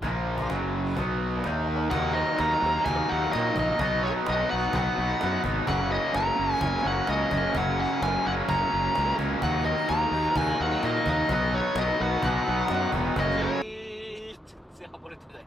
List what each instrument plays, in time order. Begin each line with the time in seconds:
0.02 fingered electric bass A#1, overdriven electric guitar A#2 F3 A#3, cajon bass
0.38 cajon bass
0.49 fingered electric bass F#1, overdriven electric guitar F#2 C#3 F#3, cajon slap
0.96 fingered electric bass B1, overdriven electric guitar B2 F#3 B3, cajon bass
1.44 fingered electric bass D#2, overdriven electric guitar D#3 A#3 D#4, cajon slap
1.89 fingered electric bass D#2, overdriven electric guitar D#3 F#3 A#3, lead electric guitar F#5, cajon bass
1.95 overdriven electric guitar D#4
2.13 overdriven electric guitar A#3 D#4, lead electric guitar D#5
2.17 overdriven electric guitar F#3
2.36 fingered electric bass D#2, overdriven electric guitar D#3 F#3, lead electric guitar A#5, cajon slap
2.40 overdriven electric guitar A#3 D#4
2.61 fingered electric bass D#2, overdriven electric guitar A#3 D#4
2.66 overdriven electric guitar F#3
2.85 fingered electric bass D#2, overdriven electric guitar D#3 F#3 A#3, lead electric guitar G#5, cajon bass
2.90 overdriven electric guitar D#4
3.09 fingered electric bass D#2, overdriven electric guitar F#3 A#3 D#4, lead electric guitar F#5
3.13 overdriven electric guitar D#3
3.32 fingered electric bass A#2, overdriven electric guitar D#3 F#3 A#3, lead electric guitar D#5, cajon slap
3.37 overdriven electric guitar D#4
3.56 fingered electric bass A#1, overdriven electric guitar A#3 D#4, lead electric guitar D#5, cajon bass
3.61 overdriven electric guitar F#3
3.78 fingered electric bass B1, overdriven electric guitar B2 F#3 B3, lead electric guitar D#5, cajon bass
3.83 overdriven electric guitar D#4
4.02 overdriven electric guitar F#3 B3 D#4, lead electric guitar C#5
4.26 fingered electric bass B1, overdriven electric guitar B2 F#3 B3, lead electric guitar D#5, cajon slap
4.32 overdriven electric guitar D#4
4.50 fingered electric bass B1, overdriven electric guitar B3 D#4, lead electric guitar F#5
4.55 overdriven electric guitar F#3
4.73 fingered electric bass B1, overdriven electric guitar B2 F#3 B3, lead electric guitar F#5, cajon bass
4.78 overdriven electric guitar D#4
4.96 fingered electric bass B1, overdriven electric guitar F#3 B3 D#4
5.01 overdriven electric guitar B2
5.19 fingered electric bass F#2, overdriven electric guitar B2 F#3 B3, cajon slap
5.24 overdriven electric guitar D#4
5.43 fingered electric bass G#1, overdriven electric guitar B3 D#4, cajon bass
5.47 overdriven electric guitar F#3
5.65 fingered electric bass F#1, overdriven electric guitar F#2 C#3 F#3 A#3, lead electric guitar F#5, cajon bass
5.70 overdriven electric guitar C#4
5.90 overdriven electric guitar A#3 C#4, lead electric guitar D#5
5.94 overdriven electric guitar F#3
6.13 fingered electric bass F#1, overdriven electric guitar F#2 C#3 F#3 A#3, lead electric guitar A#5, cajon slap
6.18 overdriven electric guitar C#4
6.36 fingered electric bass F#1, overdriven electric guitar A#3 C#4
6.41 overdriven electric guitar F#3
6.59 fingered electric bass F#1, overdriven electric guitar C#3 F#3 A#3, lead electric guitar G#5, cajon bass
6.63 overdriven electric guitar C#4
6.83 fingered electric bass F#1, overdriven electric guitar C#3 F#3 A#3 C#4, lead electric guitar F#5
6.87 overdriven electric guitar F#2
7.06 fingered electric bass C#2, overdriven electric guitar C#3 F#3 A#3, lead electric guitar D#5, cajon slap
7.11 overdriven electric guitar C#4
7.31 fingered electric bass F#1, overdriven electric guitar A#3 C#4, lead electric guitar D#5, cajon bass
7.36 overdriven electric guitar F#3
7.54 fingered electric bass F#1, overdriven electric guitar F#2 C#3 F#3 A#3, lead electric guitar F#5, cajon bass
7.59 overdriven electric guitar C#4
7.76 overdriven electric guitar A#3 C#4
7.80 overdriven electric guitar F#3, lead electric guitar F#5
8.00 fingered electric bass F#1, overdriven electric guitar F#2 C#3 F#3 A#3, lead electric guitar G#5, cajon slap
8.05 overdriven electric guitar C#4
8.23 fingered electric bass F#1, overdriven electric guitar A#3 C#4, lead electric guitar F#5
8.28 overdriven electric guitar F#3
8.46 fingered electric bass F#1, overdriven electric guitar C#3 F#3 A#3, lead electric guitar A#5, cajon bass
8.51 overdriven electric guitar C#4
8.70 fingered electric bass F#1, overdriven electric guitar C#3 F#3 A#3 C#4
8.75 overdriven electric guitar F#2
8.94 fingered electric bass C#2, overdriven electric guitar C#3 F#3 A#3, cajon slap
8.99 overdriven electric guitar C#4
9.18 fingered electric bass C#2, overdriven electric guitar A#3 C#4, cajon bass
9.22 overdriven electric guitar F#3
9.42 fingered electric bass D#2, overdriven electric guitar D#3 F#3 A#3, lead electric guitar F#5, cajon bass
9.47 overdriven electric guitar D#4
9.65 overdriven electric guitar A#3 D#4, lead electric guitar D#5
9.71 overdriven electric guitar F#3
9.89 fingered electric bass D#2, overdriven electric guitar D#3 F#3 A#3, lead electric guitar A#5, cajon slap
9.93 overdriven electric guitar D#4
10.11 fingered electric bass D#2, overdriven electric guitar A#3 D#4
10.18 overdriven electric guitar F#3
10.35 fingered electric bass D#2, overdriven electric guitar D#3 F#3 A#3, lead electric guitar G#5, cajon bass
10.40 overdriven electric guitar D#4
10.58 fingered electric bass D#2, overdriven electric guitar F#3 A#3 D#4, lead electric guitar F#5
10.63 overdriven electric guitar D#3
10.82 fingered electric bass A#2, overdriven electric guitar D#3 F#3 A#3, lead electric guitar D#5, cajon slap
10.87 overdriven electric guitar D#4
11.06 fingered electric bass D#2, overdriven electric guitar A#3 D#4, cajon bass
11.10 overdriven electric guitar F#3, lead electric guitar D#5
11.28 fingered electric bass B1, overdriven electric guitar B2 F#3 B3, cajon bass
11.32 overdriven electric guitar D#4, lead electric guitar D#5
11.53 overdriven electric guitar B3 D#4, lead electric guitar C#5
11.58 overdriven electric guitar F#3
11.75 fingered electric bass B1, overdriven electric guitar B2 F#3 B3, lead electric guitar D#5, cajon slap
11.81 overdriven electric guitar D#4
12.00 fingered electric bass B1, overdriven electric guitar B3 D#4, lead electric guitar F#5
12.05 overdriven electric guitar F#3
12.23 fingered electric bass B1, overdriven electric guitar B2 F#3 B3, lead electric guitar F#5, cajon bass
12.27 overdriven electric guitar D#4
12.46 fingered electric bass B1, overdriven electric guitar F#3 B3 D#4
12.50 overdriven electric guitar B2
12.68 fingered electric bass F#2, overdriven electric guitar B2 F#3 B3, cajon slap
12.74 overdriven electric guitar D#4
12.92 fingered electric bass E1, overdriven electric guitar B3 D#4, cajon bass
12.96 overdriven electric guitar F#3
13.16 fingered electric bass F#1, overdriven electric guitar F#2 C#3 F#3, lead electric guitar D#5, cajon bass
13.20 overdriven electric guitar A#3 C#4
13.38 overdriven electric guitar A#3 C#4, lead electric guitar C#5
13.43 overdriven electric guitar F#3